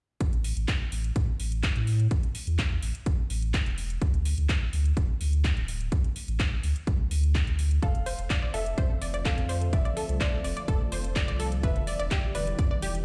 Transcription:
0.21 sub bass A1, kick, closed hi-hat
0.33 closed hi-hat
0.44 open hi-hat
0.57 sub bass A1, closed hi-hat
0.68 kick, clap, closed hi-hat
0.92 sub bass A1, open hi-hat
1.04 closed hi-hat
1.16 sub bass A2, kick, closed hi-hat
1.40 sub bass A1, open hi-hat
1.52 closed hi-hat
1.63 kick, clap, closed hi-hat
1.76 sub bass A2, closed hi-hat
1.87 open hi-hat
2.00 closed hi-hat
2.11 sub bass A1, kick, closed hi-hat
2.23 closed hi-hat
2.35 open hi-hat
2.47 sub bass E2, closed hi-hat
2.59 kick, clap, closed hi-hat
2.82 sub bass A1, open hi-hat
2.95 closed hi-hat
3.06 sub bass A1, kick, closed hi-hat
3.30 sub bass A1, open hi-hat
3.42 closed hi-hat
3.54 kick, clap, closed hi-hat
3.66 sub bass E1, closed hi-hat
3.78 open hi-hat
3.90 closed hi-hat
4.02 sub bass D2, kick, closed hi-hat
4.14 closed hi-hat
4.25 open hi-hat
4.38 sub bass D2, closed hi-hat
4.49 kick, clap, closed hi-hat
4.73 sub bass D2, open hi-hat
4.85 closed hi-hat
4.97 sub bass D1, kick, closed hi-hat
5.21 sub bass D2, open hi-hat
5.33 closed hi-hat
5.44 kick, clap, closed hi-hat
5.57 sub bass D1, closed hi-hat
5.68 open hi-hat
5.81 closed hi-hat
5.92 sub bass D2, kick, closed hi-hat
6.04 closed hi-hat
6.16 open hi-hat
6.28 sub bass A1, closed hi-hat
6.40 kick, clap, closed hi-hat
6.63 sub bass D2, open hi-hat
6.76 closed hi-hat
6.87 sub bass C2, kick, closed hi-hat
7.11 sub bass D2, open hi-hat
7.23 closed hi-hat
7.35 kick, clap, closed hi-hat
7.47 sub bass D2, closed hi-hat
7.59 open hi-hat
7.71 closed hi-hat
7.82 sub bass F1, ambient pad D3 F3 A3 C4 F4, synth pluck A4, grand piano F5, kick, closed hi-hat
7.95 closed hi-hat
8.06 synth pluck C5, open hi-hat
8.19 sub bass F1, closed hi-hat
8.30 synth pluck D5, kick, clap, closed hi-hat
8.42 synth pluck D5
8.54 sub bass F1, synth pluck A4, grand piano E5, open hi-hat
8.66 closed hi-hat
8.78 sub bass F2, synth pluck C5, kick, closed hi-hat
9.02 sub bass F1, synth pluck D5, open hi-hat
9.14 synth pluck D5, closed hi-hat
9.25 synth pluck A4, grand piano F5, kick, clap, closed hi-hat
9.38 sub bass F2, closed hi-hat
9.49 synth pluck C5, open hi-hat
9.62 closed hi-hat
9.73 sub bass F1, synth pluck D5, grand piano E5, kick, closed hi-hat
9.85 synth pluck D5, closed hi-hat
9.97 synth pluck A4, open hi-hat
10.09 sub bass C2, closed hi-hat
10.21 synth pluck C5, grand piano D5, kick, clap, closed hi-hat
10.44 sub bass F1, synth pluck D5, open hi-hat
10.57 synth pluck D5, closed hi-hat
10.68 sub bass F1, synth pluck A4, kick, closed hi-hat
10.92 sub bass F1, synth pluck C5, open hi-hat
11.04 closed hi-hat
11.16 synth pluck D5, kick, clap, closed hi-hat
11.28 sub bass C2, synth pluck D5, closed hi-hat
11.40 synth pluck A4, open hi-hat
11.52 closed hi-hat
11.63 sub bass E1, ambient pad E3 G3 B3 E4, synth pluck B4, grand piano E5, kick, closed hi-hat
11.76 closed hi-hat
11.87 synth pluck D5, open hi-hat
12.00 sub bass E1, synth pluck D5, closed hi-hat
12.11 synth pluck G4, kick, clap, closed hi-hat
12.35 sub bass E1, synth pluck B4, grand piano D5, open hi-hat
12.47 closed hi-hat
12.59 sub bass E2, synth pluck D5, kick, closed hi-hat
12.71 synth pluck D5
12.82 sub bass E1, synth pluck G4, open hi-hat
12.95 closed hi-hat

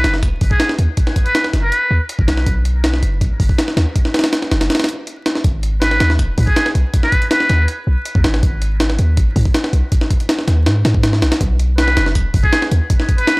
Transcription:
Already playing: muted trumpet B4
0.04 808-style bass F#1, snare, closed hi-hat
0.14 snare
0.23 808-style bass B1, kick, closed hi-hat
0.41 808-style bass F#1, kick, open hi-hat
0.51 muted trumpet G#4, kick
0.60 snare, closed hi-hat
0.69 snare
0.79 808-style bass D#2, closed hi-hat
0.97 kick, closed hi-hat
1.07 snare
1.16 kick, closed hi-hat
1.25 muted trumpet B4, closed hi-hat
1.35 snare, closed hi-hat
1.44 snare
1.53 808-style bass F#1, snare, closed hi-hat
1.63 muted trumpet B4
1.72 closed hi-hat
1.91 808-style bass D#2
2.09 closed hi-hat
2.19 808-style bass F#1, kick
2.28 808-style bass B1, snare, closed hi-hat
2.37 snare
2.46 808-style bass B1, kick, closed hi-hat
2.65 closed hi-hat
2.84 snare, closed hi-hat
2.94 snare
3.02 808-style bass F#1, closed hi-hat
3.21 808-style bass B1, kick, closed hi-hat
3.40 808-style bass F#1, kick, open hi-hat
3.49 kick
3.58 snare, closed hi-hat
3.68 snare
3.77 808-style bass D#2, snare, closed hi-hat
3.96 kick, closed hi-hat
4.05 snare
4.14 snare, closed hi-hat
4.19 snare, closed hi-hat
4.24 snare, closed hi-hat
4.33 snare, closed hi-hat
4.42 snare
4.51 808-style bass F#1, snare, closed hi-hat
4.61 snare, closed hi-hat
4.70 snare, closed hi-hat
4.75 snare, closed hi-hat
4.79 snare, closed hi-hat
4.84 snare, closed hi-hat
4.89 closed hi-hat
5.07 closed hi-hat
5.26 snare, closed hi-hat
5.35 snare
5.44 808-style bass G#1, kick, closed hi-hat
5.63 closed hi-hat
5.82 muted trumpet B4, snare, closed hi-hat
5.91 snare
6.00 808-style bass D#2, snare, closed hi-hat
6.10 snare
6.19 808-style bass G#1, kick, closed hi-hat
6.38 808-style bass G#2, kick, open hi-hat
6.47 muted trumpet G#4, kick
6.56 snare, closed hi-hat
6.66 snare
6.75 808-style bass B1, closed hi-hat
6.94 kick, closed hi-hat
7.03 muted trumpet B4, snare
7.12 kick, closed hi-hat
7.22 closed hi-hat
7.31 muted trumpet B4, snare, closed hi-hat
7.40 snare
7.50 808-style bass D#2, snare, closed hi-hat
7.68 closed hi-hat
7.87 808-style bass B1
8.05 closed hi-hat
8.15 808-style bass D#2, kick
8.24 808-style bass G#1, snare, closed hi-hat
8.34 snare
8.43 808-style bass G#1, kick, closed hi-hat
8.62 closed hi-hat
8.80 snare, closed hi-hat
8.90 snare
8.99 808-style bass D#2, closed hi-hat
9.17 808-style bass G#1, kick, closed hi-hat
9.36 808-style bass G#2, kick, open hi-hat
9.45 kick
9.54 snare, closed hi-hat
9.64 snare
9.73 808-style bass B1, closed hi-hat
9.92 kick, closed hi-hat
10.01 snare
10.10 kick, closed hi-hat
10.20 closed hi-hat
10.29 snare, closed hi-hat
10.39 snare
10.48 808-style bass D#2, snare, closed hi-hat
10.66 808-style bass G#2, snare, closed hi-hat
10.85 808-style bass G#2, snare, closed hi-hat
10.95 kick
11.03 snare, closed hi-hat
11.13 snare
11.22 808-style bass B1, snare, closed hi-hat
11.32 snare, closed hi-hat
11.41 808-style bass B1, kick, closed hi-hat
11.59 closed hi-hat
11.78 muted trumpet B4, snare, closed hi-hat
11.88 snare
11.97 808-style bass F#1, snare, closed hi-hat
12.06 snare
12.15 808-style bass B1, kick, closed hi-hat
12.34 808-style bass F#1, kick, open hi-hat
12.43 muted trumpet G#4, kick
12.53 snare, closed hi-hat
12.62 snare
12.72 808-style bass D#2, closed hi-hat
12.90 kick, closed hi-hat
13.00 snare
13.09 kick, closed hi-hat
13.18 muted trumpet B4, closed hi-hat
13.27 snare, closed hi-hat

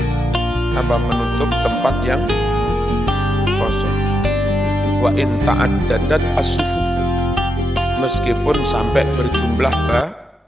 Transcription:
Already playing: fingered electric bass A#1, steel-string acoustic guitar A#2 D3 F3 A#3 D4 A#4
0.32 steel-string acoustic guitar F3 A#3 D4 A#4, clean electric guitar F4
0.55 fingered electric bass A#1
0.71 steel-string acoustic guitar A#2 D3 F3 A#3 D4 A#4
1.10 fingered electric bass A#1, steel-string acoustic guitar F3 A#3 D4 A#4, clean electric guitar G4
1.32 steel-string acoustic guitar F3 A#3 D4 A#4
1.49 steel-string acoustic guitar F3 A#3 D4 A#4, clean electric guitar F4
1.71 steel-string acoustic guitar F3 A#3 D4 A#4
1.90 fingered electric bass F1
2.27 fingered electric bass G#1, steel-string acoustic guitar A#2 D3 F3 A#3 D4 A#4, clean electric guitar G#4
2.66 fingered electric bass F1, steel-string acoustic guitar F3 A#3 D4 A#4
2.88 steel-string acoustic guitar F3 A#3 D4 A#4
3.06 fingered electric bass G1, steel-string acoustic guitar G2 D3 G3 C4 D4 G4
3.45 steel-string acoustic guitar G3 C4 D4 G4
3.67 fingered electric bass G1
3.84 steel-string acoustic guitar G2 D3 G3 C4 D4 G4
4.24 fingered electric bass G1, steel-string acoustic guitar G3 C4 D4 G4
4.45 steel-string acoustic guitar G3 C4 D4 G4
4.62 steel-string acoustic guitar G3 C4 D4 G4
4.83 steel-string acoustic guitar G3 C4 D4 G4
5.40 fingered electric bass C2, steel-string acoustic guitar G2 D3 G3 C4 D4 G4
5.79 fingered electric bass F1, steel-string acoustic guitar F3 C4 F4 G4
6.00 steel-string acoustic guitar C4 F4 G4
6.18 steel-string acoustic guitar F3 C4 F4 G4
6.57 steel-string acoustic guitar F3 C4 F4 G4
6.80 fingered electric bass F1
6.96 steel-string acoustic guitar F3 C4 F4 G4
7.35 fingered electric bass F1, steel-string acoustic guitar F3 C4 F4 G4
7.57 steel-string acoustic guitar C4 F4 G4
7.75 steel-string acoustic guitar F3 C4 F4 G4
7.96 steel-string acoustic guitar C4 F4 G4
8.14 fingered electric bass G1
8.53 fingered electric bass F1, steel-string acoustic guitar F3 C4 F4, clean electric guitar G#4
8.92 fingered electric bass D2, steel-string acoustic guitar F3 C4 F4 G4
9.13 steel-string acoustic guitar C4 F4 G4
9.31 fingered electric bass D#2, steel-string acoustic guitar D#3 G3 A#3 D#4 G4
9.70 steel-string acoustic guitar G3 A#3 D#4 G4
9.92 fingered electric bass D#2

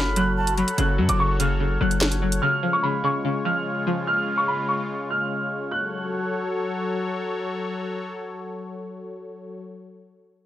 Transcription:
Already playing: 808-style bass F#1, synth pluck C#3 F#3, analog synth pad F#3 F#4 A4 C#5, flute B5, grand piano F6
0.16 synth pluck F#3, grand piano F#6, closed hi-hat
0.37 flute A5
0.47 closed hi-hat
0.58 synth pluck F#3, flute B5, closed hi-hat
0.68 closed hi-hat
0.78 808-style bass F#1, synth pluck C#3, grand piano F#6, closed hi-hat
0.98 808-style bass F#2, synth pluck F#3
1.09 808-style bass F#1, grand piano D6, closed hi-hat
1.19 synth pluck C#3, grand piano C#6
1.40 synth pluck C#3, grand piano F6, closed hi-hat
1.60 synth pluck C#3
1.81 808-style bass F#1, synth pluck F#3, grand piano F#6
1.91 closed hi-hat
2.01 finger snap, snare
2.12 closed hi-hat
2.22 synth pluck F#3
2.32 closed hi-hat
2.42 synth pluck C#3, analog synth pad C#3 G#3 F4, grand piano F6
2.63 synth pluck F3
2.73 grand piano C#6
2.83 synth pluck C#3, grand piano B5
3.04 synth pluck C#3, grand piano C#6
3.25 synth pluck C#3
3.45 synth pluck F3, grand piano F6
3.87 synth pluck F3
4.07 grand piano F6
4.38 grand piano C#6
4.48 grand piano B5
4.69 grand piano C#6
5.11 grand piano F6
5.71 analog synth pad F#3 F#4 A4 C#5, grand piano F#6

